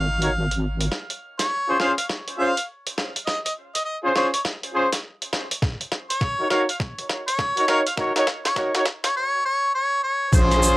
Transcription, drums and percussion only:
0.22 closed hi-hat medium
0.51 closed hi-hat soft
0.80 closed hi-hat medium
0.92 snare soft
1.10 closed hi-hat soft
1.39 snare soft
1.39 closed hi-hat medium
1.80 snare soft
1.98 closed hi-hat medium
2.10 snare soft
2.28 closed hi-hat soft
2.57 closed hi-hat medium
2.87 closed hi-hat medium
2.98 snare medium
3.16 closed hi-hat medium
3.27 snare medium
3.46 closed hi-hat medium
3.75 closed hi-hat medium
4.16 snare medium
4.34 closed hi-hat medium
4.45 snare medium
4.63 closed hi-hat soft
4.93 snare medium
4.93 closed hi-hat medium
5.22 closed hi-hat medium
5.33 snare medium
5.51 closed hi-hat medium
5.62 kick medium
5.62 snare medium
5.81 closed hi-hat medium
5.92 snare medium
6.10 closed hi-hat medium
6.21 kick loud
6.21 snare medium
6.50 snare medium
6.69 closed hi-hat medium
6.80 kick loud
6.80 snare medium
6.98 closed hi-hat soft
7.09 snare medium
7.28 closed hi-hat medium
7.39 kick loud
7.39 snare medium
7.57 closed hi-hat medium
7.68 snare medium
7.87 closed hi-hat medium
7.97 kick loud
7.97 snare medium
8.16 snare medium
8.16 closed hi-hat medium
8.27 snare loud
8.45 snare medium
8.45 closed hi-hat medium
8.56 kick loud
8.56 snare medium
8.75 snare medium
8.75 closed hi-hat soft
8.86 snare loud
9.04 snare medium
9.04 closed hi-hat medium
10.33 kick loud
10.33 crash loud
10.33 shaker medium
10.51 cross-stick soft
10.51 closed hi-hat medium
10.51 shaker soft
10.54 cross-stick soft
10.57 cross-stick soft
10.60 cross-stick soft
10.62 cross-stick soft
10.62 shaker medium
10.67 cross-stick soft
10.72 cross-stick soft

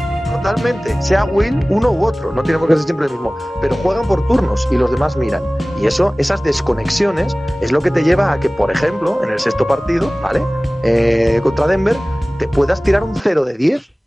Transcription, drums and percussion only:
0.25 closed hi-hat medium
0.57 snare loud
0.57 closed hi-hat medium
0.57 shaker soft
0.88 closed hi-hat medium
0.88 shaker soft
1.19 kick medium
1.40 kick medium
1.61 kick medium
1.82 kick medium
1.82 closed hi-hat medium
2.14 closed hi-hat medium
2.45 snare medium
2.45 closed hi-hat medium
2.76 closed hi-hat medium
3.08 closed hi-hat medium
3.40 closed hi-hat soft
3.71 snare medium
3.71 closed hi-hat medium
4.03 closed hi-hat soft
4.34 kick medium
4.34 snare soft
4.34 closed hi-hat medium
4.66 closed hi-hat medium
4.97 kick medium
4.97 closed hi-hat medium
5.29 closed hi-hat medium
5.60 snare medium
5.60 closed hi-hat medium
5.91 closed hi-hat medium
6.23 closed hi-hat medium
6.54 closed hi-hat medium
6.85 snare medium
6.85 closed hi-hat medium
7.17 closed hi-hat soft
7.48 kick medium
7.48 closed hi-hat medium
7.80 closed hi-hat medium
8.12 kick medium
8.12 closed hi-hat medium
8.43 closed hi-hat soft
8.75 snare loud
8.75 closed hi-hat medium
9.06 closed hi-hat medium
9.38 snare soft
9.38 closed hi-hat medium
9.70 closed hi-hat soft
10.01 snare medium
10.01 closed hi-hat medium
10.33 closed hi-hat soft
10.64 kick medium
10.64 snare soft
10.64 closed hi-hat medium
10.96 closed hi-hat medium
11.27 kick medium
11.27 closed hi-hat medium
11.59 snare soft
11.59 closed hi-hat medium
11.91 snare medium
11.91 closed hi-hat medium
12.22 kick medium
12.22 closed hi-hat medium
12.53 kick medium
12.53 closed hi-hat medium
12.85 closed hi-hat medium
13.16 snare medium
13.16 closed hi-hat medium

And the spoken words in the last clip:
Totalmente. Sea Will, uno u otro. No tiene por qué ser siempre el mismo. Pero juegan por turnos y los demás miran. Y eso, esas desconexiones, es lo que te lleva a que, por ejemplo, en el sexto partido, ¿vale? Eh, contra Denver, te puedas tirar un 0 de 10,